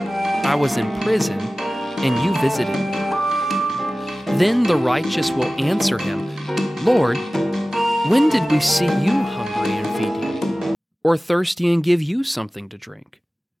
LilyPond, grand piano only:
\new Staff \with { instrumentName = "Grand piano" } { \time 4/4 \key g \dorian \tempo 4 = 156 << { r1 | r1 | r1 | r1 |
r2. d''4 | r1 | r1 | } \\ { r8. <a ees' g'>8. r16 <a ees' g'>8. r8 <a ees' g'>8. r16 | <c' d' g'>4 r16 <c' d' a'>8. r8 <c' d' g'>8. r16 <c' d' a'>8 | r8. <bis d' gis'>8. r16 <bis d' gis'>8. r8 <bis d' gis'>8. r16 | <c' e' g'>4 r16 <c' e' g'>8. r8 <c' e' g'>8. r16 <c' e' g'>8 |
r8. <c' fis' ais'>8. r16 <c' fis' ais'>8. r8 <c' fis' ais'>8. r16 | <bes f' bes'>4 r16 <bes f' a'>8. r8 <bes f' bes'>8. r16 <bes f' a'>8 | r8. <bes e' gis'>8. r16 <bes e' gis'>8. r8 <bes e' bes'>8. r16 | } >> }